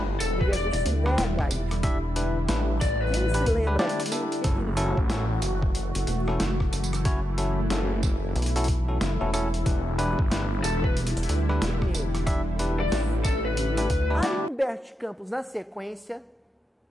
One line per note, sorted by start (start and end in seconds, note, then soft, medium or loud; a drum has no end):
0.00 0.18 G1 loud
0.00 4.40 D3 medium
0.00 4.40 G3 medium
0.00 4.40 E4 medium
0.00 impact medium
0.20 0.70 E1 loud
0.20 0.37 A4 medium
0.20 closed hi-hat medium
0.20 tambourine medium
0.41 0.51 B4 medium
0.41 kick loud
0.52 0.66 D5 medium
0.52 closed hi-hat medium
0.73 0.84 E1 loud
0.73 0.81 D5 medium
0.73 closed hi-hat medium
0.86 1.16 D2 medium
0.86 closed hi-hat medium
1.06 1.20 D4 medium
1.06 1.20 E4 medium
1.06 1.20 G4 medium
1.06 1.20 B4 medium
1.06 cross-stick soft
1.18 1.49 E1 loud
1.18 snare loud
1.18 closed hi-hat medium
1.39 kick medium
1.39 cross-stick soft
1.51 2.47 E1 loud
1.51 closed hi-hat medium
1.51 tambourine medium
1.71 cross-stick soft
1.71 closed hi-hat soft
1.83 1.97 D4 loud
1.83 1.97 E4 medium
1.83 1.98 G4 medium
1.83 1.98 E5 loud
1.83 kick loud
1.83 cross-stick medium
1.83 closed hi-hat medium
2.16 2.38 D4 medium
2.16 2.38 E4 medium
2.16 2.38 G4 medium
2.16 2.38 B4 medium
2.16 closed hi-hat medium
2.48 3.45 A1 loud
2.48 2.70 D4 medium
2.48 2.70 E4 medium
2.48 2.70 G4 medium
2.48 2.70 B4 medium
2.48 snare loud
2.48 closed hi-hat medium
2.81 2.97 D5 medium
2.81 kick loud
2.81 snare soft
2.81 closed hi-hat medium
2.81 tambourine medium
3.01 3.46 B4 medium
3.14 closed hi-hat medium
3.34 3.45 D4 loud
3.34 3.45 E4 medium
3.34 3.45 G4 medium
3.34 3.45 B4 loud
3.34 closed hi-hat medium
3.46 3.77 D2 loud
3.46 kick medium
3.46 closed hi-hat medium
3.67 3.75 D4 loud
3.67 3.75 E4 medium
3.67 3.75 G4 medium
3.67 3.75 B4 loud
3.79 4.01 D4 loud
3.79 4.01 E4 medium
3.79 4.01 G4 medium
3.79 4.01 D5 loud
3.79 snare loud
3.79 closed hi-hat soft
3.89 closed hi-hat soft
4.00 cross-stick soft
4.00 closed hi-hat medium
4.06 closed hi-hat medium
4.12 4.41 D4 medium
4.12 4.41 E4 medium
4.12 4.41 G4 medium
4.12 4.41 A4 medium
4.12 closed hi-hat medium
4.12 tambourine medium
4.32 closed hi-hat soft
4.44 4.94 F#1 loud
4.44 9.62 E3 medium
4.44 9.62 A3 medium
4.44 4.58 C#4 medium
4.44 4.58 E4 medium
4.44 4.58 F#4 medium
4.44 7.03 F#4 medium
4.44 4.58 A4 medium
4.44 kick loud
4.44 closed hi-hat medium
4.77 4.98 C#4 loud
4.77 4.98 E4 medium
4.77 4.98 F#4 medium
4.77 4.99 A4 loud
4.77 closed hi-hat medium
4.97 5.40 A1 loud
4.97 kick loud
5.10 5.24 C#4 medium
5.10 5.24 E4 medium
5.10 5.24 F#4 medium
5.10 5.24 A4 loud
5.10 snare loud
5.10 closed hi-hat medium
5.42 5.92 F#1 loud
5.42 closed hi-hat medium
5.42 tambourine medium
5.62 kick loud
5.75 closed hi-hat medium
5.95 6.06 F#1 medium
5.95 closed hi-hat medium
6.07 6.38 E1 loud
6.07 closed hi-hat medium
6.28 6.42 C#4 medium
6.28 6.42 E4 medium
6.28 6.42 F#4 medium
6.28 6.42 A4 medium
6.28 cross-stick soft
6.40 6.71 F#1 loud
6.40 snare loud
6.40 closed hi-hat medium
6.60 kick medium
6.60 cross-stick soft
6.73 7.69 F#1 loud
6.73 closed hi-hat medium
6.73 tambourine medium
6.84 tambourine soft
6.93 cross-stick soft
6.93 closed hi-hat soft
6.93 tambourine soft
7.05 7.19 C#4 loud
7.05 14.48 E4 medium
7.05 7.19 E4 medium
7.05 7.19 F#4 medium
7.05 7.19 C#5 loud
7.05 kick loud
7.05 cross-stick soft
7.05 closed hi-hat medium
7.38 7.60 C#4 medium
7.38 7.60 E4 medium
7.38 7.60 F#4 medium
7.38 7.60 A4 medium
7.38 closed hi-hat medium
7.70 8.34 F#1 loud
7.70 7.92 C#4 medium
7.70 7.92 E4 medium
7.70 7.92 F#4 medium
7.70 7.92 A4 medium
7.70 snare loud
7.70 closed hi-hat medium
8.03 kick loud
8.03 snare soft
8.03 tambourine medium
8.36 8.99 B1 loud
8.36 closed hi-hat soft
8.42 closed hi-hat soft
8.46 closed hi-hat soft
8.56 8.66 C#4 medium
8.56 8.66 E4 medium
8.56 8.66 F#4 medium
8.56 8.66 A4 loud
8.56 closed hi-hat medium
8.64 kick medium
8.64 closed hi-hat medium
8.68 closed hi-hat medium
8.88 8.97 C#4 medium
8.88 8.97 E4 medium
8.88 8.97 F#4 medium
8.88 8.97 A4 medium
9.01 9.18 F#1 loud
9.01 snare loud
9.01 closed hi-hat medium
9.21 9.64 E1 loud
9.21 9.30 C#4 medium
9.21 9.30 E4 medium
9.21 9.30 F#4 medium
9.21 9.30 A4 loud
9.33 9.48 C#4 medium
9.33 9.48 E4 medium
9.33 9.48 F#4 medium
9.33 9.48 A4 loud
9.33 cross-stick soft
9.33 closed hi-hat medium
9.33 tambourine medium
9.54 closed hi-hat soft
9.66 10.16 E1 loud
9.66 14.48 D3 medium
9.66 14.48 G3 medium
9.66 9.80 D4 medium
9.66 9.80 E4 medium
9.66 9.80 G4 medium
9.66 9.80 B4 medium
9.66 kick loud
9.66 closed hi-hat medium
9.98 10.20 D4 loud
9.98 10.20 E4 medium
9.98 10.20 G4 medium
9.98 10.20 B4 loud
9.98 closed hi-hat medium
10.19 10.62 G1 loud
10.19 kick loud
10.31 10.45 D4 medium
10.31 10.45 E4 medium
10.31 10.45 G4 medium
10.31 10.45 B4 loud
10.31 snare loud
10.31 closed hi-hat medium
10.64 11.13 E1 loud
10.64 10.80 A4 medium
10.64 closed hi-hat medium
10.64 tambourine medium
10.84 10.94 B4 medium
10.84 kick loud
10.97 closed hi-hat medium
11.07 closed hi-hat medium
11.17 11.27 E1 loud
11.17 closed hi-hat medium
11.23 closed hi-hat soft
11.29 11.60 D2 loud
11.29 closed hi-hat medium
11.49 11.64 D4 medium
11.49 11.64 E4 medium
11.49 11.64 G4 medium
11.49 11.64 B4 medium
11.49 cross-stick soft
11.62 11.92 E1 loud
11.62 snare loud
11.62 closed hi-hat medium
11.82 kick medium
11.82 cross-stick soft
11.94 12.90 E1 loud
11.94 closed hi-hat medium
11.94 tambourine medium
12.15 cross-stick soft
12.15 closed hi-hat soft
12.26 12.41 D4 loud
12.26 12.41 E4 medium
12.26 12.41 G4 medium
12.26 12.41 E5 loud
12.26 kick loud
12.26 cross-stick medium
12.26 closed hi-hat medium
12.59 12.81 D4 medium
12.59 12.81 E4 medium
12.59 12.81 G4 medium
12.59 12.81 B4 medium
12.59 closed hi-hat medium
12.80 12.96 D5 medium
12.92 13.88 A1 loud
12.92 13.14 D4 medium
12.92 13.14 E4 medium
12.92 13.14 G4 medium
12.92 13.14 B4 medium
12.92 snare loud
12.92 closed hi-hat medium
13.25 13.41 A4 medium
13.25 kick loud
13.25 snare soft
13.25 closed hi-hat medium
13.25 tambourine medium
13.45 14.10 B4 medium
13.57 closed hi-hat medium
13.77 13.88 D4 loud
13.77 13.88 E4 medium
13.77 13.88 G4 medium
13.77 13.88 B4 loud
13.77 closed hi-hat medium
13.90 14.21 D2 loud
13.90 kick medium
13.90 closed hi-hat medium
14.10 14.19 D4 loud
14.10 14.19 E4 medium
14.10 14.19 G4 medium
14.10 14.19 B4 loud
14.23 14.44 D4 loud
14.23 14.44 E4 medium
14.23 14.44 G4 medium
14.23 14.44 D5 loud
14.23 snare loud
14.23 closed hi-hat medium
14.33 cross-stick soft